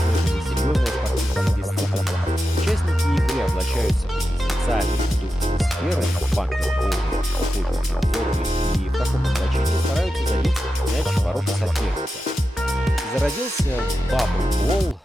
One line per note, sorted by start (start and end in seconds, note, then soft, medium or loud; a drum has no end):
0.00 0.42 E2 loud
0.14 0.20 E4 medium
0.14 0.20 G4 medium
0.14 0.20 A#4 medium
0.14 0.20 C5 loud
0.14 snare medium
0.14 closed hi-hat medium
0.14 shaker soft
0.26 0.38 A#4 medium
0.26 kick medium
0.26 closed hi-hat medium
0.26 shaker medium
0.44 0.72 C2 loud
0.44 0.53 A#4 medium
0.44 shaker soft
0.56 0.71 E4 medium
0.56 0.71 G4 medium
0.56 0.71 A#4 medium
0.56 0.71 C5 medium
0.56 closed hi-hat medium
0.56 shaker medium
0.75 1.33 C2 medium
0.75 0.83 C5 loud
0.75 kick loud
0.75 shaker soft
0.87 0.99 C5 medium
0.87 clap loud
0.87 closed hi-hat medium
0.87 shaker medium
1.06 closed hi-hat medium
1.06 shaker soft
1.17 snare soft
1.17 open hi-hat medium
1.17 shaker loud
1.36 1.98 G2 loud
1.36 1.47 A#4 loud
1.36 shaker soft
1.47 kick loud
1.47 closed hi-hat medium
1.47 shaker medium
1.77 snare soft
1.77 closed hi-hat medium
1.77 shaker loud
1.96 2.24 F#2 loud
1.96 closed hi-hat medium
1.96 shaker soft
2.08 clap loud
2.08 closed hi-hat medium
2.08 shaker medium
2.26 3.15 E2 loud
2.26 2.36 E4 medium
2.26 2.36 G4 medium
2.26 2.36 A#4 medium
2.26 2.36 C5 medium
2.26 shaker soft
2.38 open hi-hat medium
2.38 shaker loud
2.57 2.63 E4 medium
2.57 2.63 G4 medium
2.57 2.63 A#4 medium
2.57 2.63 C5 medium
2.57 snare medium
2.57 closed hi-hat medium
2.57 shaker soft
2.67 kick medium
2.67 clap medium
2.67 closed hi-hat medium
2.67 shaker medium
2.87 3.71 A#4 loud
2.87 shaker soft
2.99 closed hi-hat medium
2.99 shaker medium
3.17 3.27 C2 loud
3.17 3.27 E4 medium
3.17 3.27 G4 medium
3.17 3.27 A#4 medium
3.17 3.27 C5 loud
3.17 kick loud
3.17 shaker soft
3.29 3.88 C2 loud
3.29 clap loud
3.29 closed hi-hat medium
3.29 shaker medium
3.48 kick medium
3.48 closed hi-hat medium
3.48 shaker soft
3.60 open hi-hat medium
3.60 shaker medium
3.79 shaker soft
3.90 4.36 F1 loud
3.90 kick loud
3.90 closed hi-hat medium
3.90 shaker medium
4.09 4.20 A#4 medium
4.20 closed hi-hat medium
4.20 shaker loud
4.39 4.79 F1 loud
4.39 4.47 C5 medium
4.39 shaker soft
4.50 4.63 C5 medium
4.50 clap loud
4.50 closed hi-hat medium
4.50 shaker medium
4.69 4.95 D#4 medium
4.69 4.95 F4 medium
4.69 4.95 G#4 medium
4.69 4.95 C5 medium
4.69 shaker soft
4.81 5.27 A#1 loud
4.81 open hi-hat medium
4.81 shaker medium
4.99 5.05 D#4 medium
4.99 5.05 F4 medium
4.99 5.05 G#4 medium
4.99 5.05 F5 loud
4.99 snare soft
4.99 closed hi-hat medium
4.99 shaker soft
5.11 kick medium
5.11 closed hi-hat medium
5.11 shaker medium
5.30 5.57 F1 loud
5.30 shaker soft
5.41 5.56 D#4 medium
5.41 5.56 F4 medium
5.41 5.56 G#4 medium
5.41 5.56 C5 medium
5.41 closed hi-hat medium
5.41 shaker medium
5.60 6.18 F2 medium
5.60 5.72 F5 medium
5.60 kick loud
5.60 shaker soft
5.72 clap loud
5.72 closed hi-hat medium
5.72 shaker medium
5.91 closed hi-hat medium
5.91 shaker soft
6.02 snare soft
6.02 open hi-hat medium
6.02 shaker medium
6.21 7.09 C2 loud
6.21 shaker soft
6.32 kick loud
6.32 closed hi-hat medium
6.32 shaker soft
6.51 6.93 D#5 medium
6.62 closed hi-hat medium
6.62 shaker medium
6.81 shaker soft
6.93 clap loud
6.93 closed hi-hat medium
6.93 shaker medium
7.12 8.00 F1 loud
7.12 7.21 D#4 medium
7.12 7.21 F4 medium
7.12 7.21 G#4 medium
7.12 7.21 C5 medium
7.12 shaker soft
7.24 open hi-hat medium
7.24 shaker medium
7.42 7.48 D#4 medium
7.42 7.48 F4 medium
7.42 7.48 G#4 medium
7.42 7.48 C5 medium
7.42 snare medium
7.42 closed hi-hat medium
7.42 shaker soft
7.53 closed hi-hat medium
7.53 shaker soft
7.73 shaker soft
7.84 closed hi-hat medium
7.84 shaker medium
8.02 8.12 F1 loud
8.02 8.73 D#4 loud
8.02 8.73 F4 medium
8.02 8.73 G#4 medium
8.02 8.73 C5 loud
8.02 kick loud
8.02 shaker soft
8.14 8.43 C2 loud
8.14 clap loud
8.14 closed hi-hat medium
8.14 shaker soft
8.33 kick medium
8.33 closed hi-hat medium
8.33 shaker soft
8.45 8.73 D#1 loud
8.45 open hi-hat medium
8.45 shaker loud
8.64 shaker soft
8.75 9.21 C2 medium
8.75 kick loud
8.75 closed hi-hat medium
8.75 shaker soft
8.94 9.05 A#4 loud
9.05 closed hi-hat medium
9.05 shaker medium
9.24 9.64 C2 loud
9.24 9.31 C5 medium
9.24 shaker soft
9.35 9.47 C5 medium
9.35 clap loud
9.35 closed hi-hat medium
9.35 shaker medium
9.54 9.80 E4 medium
9.54 9.80 G4 medium
9.54 9.80 A#4 medium
9.54 9.80 C5 medium
9.54 shaker soft
9.66 10.12 E2 loud
9.66 open hi-hat medium
9.66 shaker loud
9.84 9.90 E4 medium
9.84 9.90 G4 medium
9.84 9.90 A#4 medium
9.84 9.90 C5 loud
9.84 snare medium
9.84 closed hi-hat medium
9.84 shaker soft
9.96 10.08 A#4 medium
9.96 kick medium
9.96 closed hi-hat medium
9.96 shaker soft
10.15 10.42 C2 loud
10.15 10.22 A#4 medium
10.15 shaker soft
10.26 10.41 E4 medium
10.26 10.41 G4 medium
10.26 10.41 A#4 medium
10.26 10.41 C5 medium
10.26 closed hi-hat medium
10.26 shaker medium
10.45 11.02 C2 medium
10.45 10.52 C5 medium
10.45 kick loud
10.45 shaker soft
10.57 10.69 C5 medium
10.57 clap loud
10.57 closed hi-hat medium
10.57 shaker soft
10.75 closed hi-hat medium
10.75 shaker soft
10.86 snare soft
10.86 open hi-hat medium
10.86 shaker medium
11.05 11.93 G2 loud
11.05 11.17 A#4 medium
11.05 shaker soft
11.17 kick loud
11.17 closed hi-hat medium
11.17 shaker medium
11.36 shaker soft
11.47 snare soft
11.47 closed hi-hat medium
11.47 shaker medium
11.67 shaker soft
11.76 clap loud
11.76 closed hi-hat medium
11.76 shaker soft
11.96 12.05 E4 medium
11.96 12.05 G4 medium
11.96 12.05 A#4 medium
11.96 12.05 C5 medium
11.96 shaker soft
12.07 open hi-hat medium
12.07 shaker medium
12.26 12.32 E4 medium
12.26 12.32 G4 medium
12.26 12.32 A#4 medium
12.26 12.32 C5 medium
12.26 snare soft
12.26 closed hi-hat medium
12.26 shaker soft
12.37 kick medium
12.37 closed hi-hat medium
12.37 reverse cymbal medium
12.37 shaker medium
12.56 12.84 C2 medium
12.56 13.40 A#4 loud
12.56 closed hi-hat soft
12.56 shaker soft
12.68 closed hi-hat medium
12.68 shaker medium
12.86 12.96 E4 loud
12.86 12.96 G4 medium
12.86 12.96 A#4 medium
12.86 12.96 C5 loud
12.86 kick loud
12.86 shaker soft
12.98 clap loud
12.98 closed hi-hat medium
12.98 shaker medium
13.17 kick medium
13.17 closed hi-hat medium
13.17 shaker soft
13.29 open hi-hat medium
13.29 shaker loud
13.48 shaker soft
13.58 14.05 F1 loud
13.58 kick loud
13.58 closed hi-hat loud
13.58 crash medium
13.58 shaker medium
13.78 13.90 A#4 medium
13.90 closed hi-hat medium
13.90 shaker medium
14.08 14.48 F1 loud
14.08 14.16 C5 medium
14.08 shaker soft
14.20 14.32 C5 medium
14.20 clap loud
14.20 closed hi-hat loud
14.20 shaker medium
14.38 14.64 D#4 medium
14.38 14.64 F4 medium
14.38 14.64 G#4 medium
14.38 14.64 C5 medium
14.38 shaker soft
14.50 14.91 A#1 loud
14.50 open hi-hat medium
14.50 shaker medium
14.69 14.75 D#4 medium
14.69 14.75 F4 medium
14.69 14.75 G#4 medium
14.69 14.75 F5 loud
14.69 snare medium
14.69 closed hi-hat medium
14.69 shaker soft
14.80 kick medium
14.80 closed hi-hat medium
14.80 shaker medium